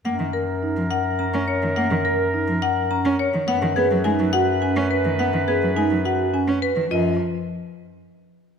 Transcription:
<<
  \new Staff \with { instrumentName = "Marimba" } { \time 3/4 \key fis \major \tempo 4 = 105 fis''16 r16 ais'16 r8. fis''16 r16 ais''16 r16 cis''16 r16 | fis''16 r16 ais'16 r8. fis''16 r16 ais''16 r16 cis''16 r16 | fis''16 r16 gis'16 r16 gis''16 r16 fis''16 r16 gis''16 r16 b'16 r16 | fis''16 r16 gis'16 r16 gis''16 r16 fis''16 r16 gis''16 r16 b'16 r16 |
dis''8 r2 r8 | }
  \new Staff \with { instrumentName = "Soprano saxophone" } { \time 3/4 \key fis \major ais'2.~ | ais'2~ ais'8. r16 | b'2.~ | b'2~ b'8. r16 |
r2. | }
  \new Staff \with { instrumentName = "Vibraphone" } { \time 3/4 \key fis \major r8 ais'16 r16 dis'16 r8. cis'16 r8. | r8 ais'16 r16 dis'16 r8. cis'16 r8. | r8 b'16 r16 dis'16 r16 fis'16 r16 cis'16 r16 b'16 r16 | r8 b'16 r16 dis'16 r16 fis'16 r16 cis'16 r16 b'16 r16 |
eis'8 r2 r8 | }
  \new Staff \with { instrumentName = "Cello" } { \clef bass \time 3/4 \key fis \major ais16 dis16 r8. eis16 r8. cis'16 r16 dis16 | ais16 dis16 r8. eis16 r8. cis'16 r16 dis16 | b16 dis16 b16 fis16 gis16 fis16 r8. cis'16 r16 dis16 | b16 dis16 b16 fis16 gis16 fis16 r8. cis'16 r16 dis16 |
eis8 r2 r8 | }
  \new Staff \with { instrumentName = "Bass clarinet" } { \clef bass \time 3/4 \key fis \major fis,2.~ | fis,2. | fis,2.~ | fis,2. |
fis,8 r2 r8 | }
>>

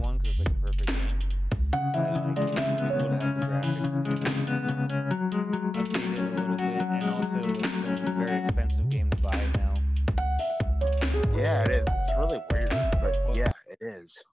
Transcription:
<<
  \new Staff \with { instrumentName = "Grand piano" } { \time 4/4 \key fis \dorian \tempo 4 = 142 r1 | fis''8 e''4 d''8 e''8. cis''4~ cis''16 | r1 | r1 |
r1 | r1 | fis''8 e''4 cis''8. gis'8 b'8. cis''8 | fis''8 e''4 d''8 e''8. cis''4~ cis''16 | }
  \new Staff \with { instrumentName = "Clean electric guitar" } { \clef bass \time 4/4 \key fis \dorian r1 | cis8 e8 cis8 gis8 cis8 b8 cis8 cis'8 | cis8 e8 cis8 gis8 cis8 b8 cis8 cis'8 | fis8 gis8 fis8 a8 fis8 cis'8 fis8 fis'8 |
fis8 gis8 fis8 a8 fis8 cis'8 fis8 fis'8 | r1 | r1 | r1 | }
  \new Staff \with { instrumentName = "808-style bass" } { \clef bass \time 4/4 \key fis \dorian fis,,8. fis,16 fis,,2~ fis,,8 cis,8 | r1 | r1 | r1 |
r1 | cis,8. cis16. cis,16. cis,4 cis,4~ cis,16 cis,16~ | cis,8 r8 cis,4. gis,4 cis,8 | fis,,4 r8 fis,,8 cis16 fis,,16 fis,,4~ fis,,16 fis,,16 | }
  \new DrumStaff \with { instrumentName = "Drums" } \drummode { \time 4/4 hh8 hho8 <hh bd>8 hh32 hh32 hh32 hh32 <hc sn>8 hh16 hh16 hh8 <hh bd>8 | hh8 hh8 hh8 hh32 hh32 hh32 hh32 <hc hh sn>8 hh8 hh8 hh8 | hh8 hho8 hh8 hh32 hh32 hh32 hh32 <hc hh sn>8 hh8 hh8 hh8 | hh8 hh8 hh8 hh32 hh32 hh32 hh32 <hc hh sn>8 hh8 hh8 hh8 |
hh8 hho8 hh8 hh32 hh32 hh32 hh32 <hc hh sn>8 hh16 hh16 hh8 hh8 | <hh bd>8 hh8 hh8 <hh bd>32 hh32 hh32 hh32 <hc hh sn>8 <hh bd>8 hh8 hh16 bd16 | hh8 hho8 <hh bd>8 hh32 hh32 hh32 hh32 <hc hh sn>8 <hh bd>8 hh8 <hh bd>8 | <hh bd>8 hh8 hh8 <hh bd>32 hh32 hh32 hh32 <hc hh sn>8 <hh bd>8 hh8 hh16 bd16 | }
>>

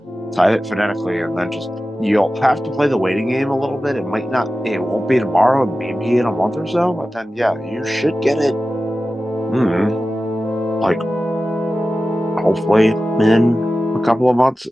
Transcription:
<<
  \new Staff \with { instrumentName = "French horn" } { \time 4/4 \key a \minor \tempo 4 = 67 f'8 e'4. a'4 g'4 | fis'4 f'4 fis'4. r8 | a'4. b'8 a'4. c''8 | b'4 a'4 gis'4 e'8 r8 | }
  \new Staff \with { instrumentName = "French horn" } { \time 4/4 \key a \minor e'2 e'2 | ees'2 ees'4. r8 | e'2 e'2 | e'2 e'4 e'8 r8 | }
  \new Staff \with { instrumentName = "French horn" } { \time 4/4 \key a \minor c'2 c'2 | c'2 c'4. r8 | c'2 c'4 a4 | gis2 gis4 gis8 r8 | }
  \new Staff \with { instrumentName = "French horn" } { \clef bass \time 4/4 \key a \minor a,1 | a,2.~ a,8 r8 | a,1 | e2.~ e8 r8 | }
>>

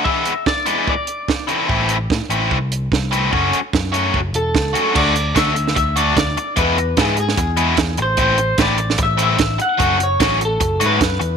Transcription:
<<
  \new Staff \with { instrumentName = "Clean electric guitar" } { \time 4/4 \key a \major \tempo 4 = 148 e''4 d''4 d''4. r8 | r1 | r2 r8 a'4. | d''4 e''4 e''8 d''8 d''4 |
b'4 gis'8 gis'2 c''8 | c''4 d''4 e''8 e''4 fis''8~ | fis''8 cis''4 a'4 b'4. | }
  \new Staff \with { instrumentName = "Overdriven electric guitar" } { \time 4/4 \key a \major <e gis b e'>8 r4 <e gis b e'>8 r4. <e a c' e'>8 | <e a c' e'>8 r4 <e a c' e'>8 r4. <e a c' e'>8 | <fis a cis' fis'>8 r4 <fis a cis' fis'>8 r4. <fis a cis' fis'>8 | <d a d' fis'>8 r8 <d a d' fis'>8 r4 <d a d' fis'>8 r4 |
<e gis b e'>8 r8 <e gis b e'>8 r4 <e gis b e'>8 r4 | <e a c' e'>8 r8 <e a c' e'>8 r4 <e a c' e'>8 r4 | <fis a cis' fis'>8 r8 <fis a cis' fis'>8 r4 <fis a cis' fis'>8 r4 | }
  \new Staff \with { instrumentName = "Picked electric bass" } { \clef bass \time 4/4 \key a \major r1 | a,,4 a,16 r16 a,,8 c,4 c,4 | fis,,8 r8 fis,4 fis,,8 e,,8 cis,8 r8 | d,4 d,4 d,4 d,8 r8 |
e,4 gis,4 e,4 e,8 a,,8~ | a,,4 a,,4 a,,4 a,,8 r8 | fis,,4 a,,4 fis,,8 gis,8 fis,8 e,8 | }
  \new DrumStaff \with { instrumentName = "Drums" } \drummode { \time 4/4 bd8 hh8 <bd sn>8 hh8 bd8 hh8 <bd sn>8 hh8 | bd8 hh8 <bd sn>8 hh8 bd8 hh8 <bd sn>8 hh8 | bd8 hh8 <bd sn>8 hh8 bd8 hh8 <bd sn>8 hh8 | <cymc bd>8 hh8 <hh bd sn>8 hh16 sn16 <hh bd>8 hh8 <hh bd sn>8 hh8 |
<hh bd>8 hh8 <hh bd sn>8 hh16 sn16 <hh bd>8 hh8 <hh bd sn>8 hh8 | <hh bd>8 hh8 <hh bd sn>8 hh16 sn16 <hh bd>8 hh8 <hh bd sn>8 hh8 | <hh bd>8 hh8 <hh bd sn>8 hh8 <hh bd>8 hh8 <hh bd sn>8 hh8 | }
>>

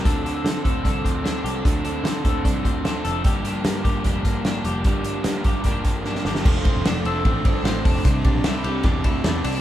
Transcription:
<<
  \new Staff \with { instrumentName = "Clean electric guitar" } { \time 4/4 \key f \major \tempo 4 = 150 <d a'>8 d'8 c'8 a'8 d'8 c'8 d'8 g'16 a'16 | <d a'>8 d'8 c'8 a'8 d'8 c'8 d'8 a'8 | <g, g'>8 d'8 bes8 g'8 d'8 bes8 d'8 g'8 | <g, g'>8 d'8 bes8 g'8 d'8 bes8 d'8 g'8 |
f8 c'8 d'8 a'8 c'8 d'8 c'8 d'8 | c8 d'8 e'8 g'8 d'8 e'8 d'8 d'16 e'16 | }
  \new Staff \with { instrumentName = "Overdriven electric guitar" } { \time 4/4 \key f \major <d f c' d' a'>8 <c' d' a'>8 <f c' d' a'>8 <c' d' a'>8 <d f c' d' a'>4 <f c' d' a'>4 | <d f c' d' a'>8 <c' d' a'>8 <f c' d' a'>8 <c' d' a'>8 <d f c' d' a'>4 <f c' d' a'>4 | <g, d f bes d' g'>8 <f bes d' g'>8 <f bes d' g'>8 <f bes d' g'>8 <g, d f bes d' g'>4 <f bes d' g'>4 | <g, d f bes d' g'>4 <f bes d' g'>8 <f bes d' g'>8 <g, d f bes d' g'>4 <f bes d' g'>4 |
<f a d' a' c''>8 <d' a' c''>8 <f a d' a' c''>8 <d' a' c''>8 <a d' a' c''>8 <d' a' c''>8 <f a d' a' c''>4 | <c e c' d' g'>8 <c' d' g'>8 <c e c' d' g'>8 <c' d' g'>8 <e c' d' g'>8 <c' d' g'>8 <c e c' d' g'>4 | }
  \new Staff \with { instrumentName = "Picked electric bass" } { \clef bass \time 4/4 \key f \major d,4 d8 d,8 c,8 d,4 c,8 | d,4 d8 d,8 c,8 d,4 f,,8 | g,,4 g,8 g,,8 f,,8 g,,4 f,,8 | g,,4 g,8 g,,8 f,,8 g,,4 g,,8 |
f,,8. e,,16 f,,8 f,,8 a,,8 g,,8 a,,8 f,,8 | c,8. bes,,16 c,8 c,8 e,8 d,8 e,8 c,8 | }
  \new DrumStaff \with { instrumentName = "Drums" } \drummode { \time 4/4 <hh bd>8 hh8 <hh sn>8 <hh bd>8 <hh bd>8 <hh bd>8 <hh sn>8 hh8 | <hh bd>8 hh8 <hh sn>8 <hh bd>8 <hh bd sn>8 <hh bd>8 <hh sn>8 hh8 | <hh bd>8 hh8 <hh sn>8 <hh bd>8 <hh bd>8 <hh bd>8 <hh sn>8 hh8 | <hh bd>8 hh8 <hh sn>8 <hh bd>8 <hh bd>8 <hh bd>8 sn16 sn16 sn16 sn16 |
<cymc bd>8 <bd cymr>8 <cymr sn>8 cymr8 <bd cymr>8 <bd cymr>8 <cymr sn>8 <hho bd cymr>8 | <hhp bd cymr>8 <bd cymr>8 <cymr sn>8 cymr8 <bd cymr sn>8 <bd cymr>8 <cymr sn>8 <hho cymr>8 | }
>>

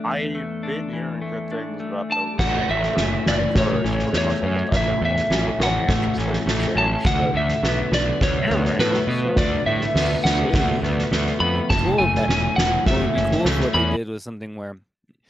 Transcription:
<<
  \new Staff \with { instrumentName = "Electric slide guitar" } { \time 4/4 \key a \major \tempo 4 = 103 r2. r8 a''8 | fis''8 e''4 d''8 cis''4 cis''4 | e''8 e''4 fis''4 r4 a''8 | fis''8 e''4 d''8 cis''4 b'4 |
d''8 e''4 fis''4 r4 b''8 | a''8 gis''4 fis''8 e''4 r8 b''8 | }
  \new Staff \with { instrumentName = "Clean electric guitar" } { \time 4/4 \key a \major <e, a d'>8 a8 d'8 e8 a8 d'8 a8 d'8 | a,8 a8 cis'8 e8 a8 cis'8 a8 cis'8 | a,8 a8 cis'8 e8 a8 cis'8 a8 cis'8 | d8 a8 b8 d8 a8 b8 a8 b8 |
d8 a8 b8 d8 a8 b8 a8 b8 | fis,8 a8 cis'8 e8 a8 cis'8 a8 cis'8 | }
  \new Staff \with { instrumentName = "Picked electric bass" } { \clef bass \time 4/4 \key a \major r1 | a,,8 a,,8 fis,,8 fis,,8 a,,8 a,,8 e,8 fis,8 | a,,8 e,8 a,,8 a,,8 a,,8 a,,8 a,,8 a,,8 | d,8 d,8 b,,8 b,,8 d,8 d,8 a,8 b,8 |
d,8 a,8 d,8 d,8 d,8 d,8 d,8 f,8 | fis,,8 fis,,8 e,,8 e,,8 fis,,8 fis,,8 cis,8 e,8 | }
  \new DrumStaff \with { instrumentName = "Drums" } \drummode { \time 4/4 r4 r4 r4 r4 | <cymc bd sn>8. sn16 sn8 sn8 <bd sn>8 sn16 sn16 sn16 sn8. | <bd sn>8. sn16 sn8 sn8 <bd sn>8 sn16 sn16 sn16 sn8. | <bd sn>8. sn16 sn8 sn8 <bd sn>8 sn16 sn16 sn16 sn8. |
<bd sn>8. sn16 sn8 sn8 <bd sn>8 sn16 sn16 sn16 sn8. | <bd sn>8. sn16 sn8 sn8 <bd sn>8 sn16 sn16 sn16 sn8. | }
>>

